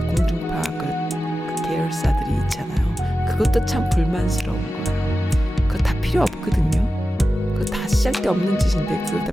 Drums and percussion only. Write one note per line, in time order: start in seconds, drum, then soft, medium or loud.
0.17 kick loud
0.17 closed hi-hat medium
0.64 finger snap loud
0.64 closed hi-hat medium
1.11 closed hi-hat medium
1.57 closed hi-hat medium
2.04 kick medium
2.51 finger snap loud
2.51 closed hi-hat medium
2.77 kick medium
2.97 closed hi-hat medium
3.45 kick loud
3.45 closed hi-hat medium
3.92 kick loud
3.92 closed hi-hat medium
4.38 finger snap loud
4.38 closed hi-hat medium
4.86 closed hi-hat medium
5.32 kick medium
5.32 closed hi-hat medium
5.58 kick medium
5.79 kick medium
6.26 finger snap loud
6.26 closed hi-hat medium
6.52 kick medium
6.72 kick medium
6.72 closed hi-hat medium
7.20 kick loud
7.20 closed hi-hat medium
7.67 closed hi-hat medium
7.93 kick loud
8.14 clap loud
8.14 closed hi-hat medium
8.61 kick loud
8.61 closed hi-hat medium
9.07 closed hi-hat medium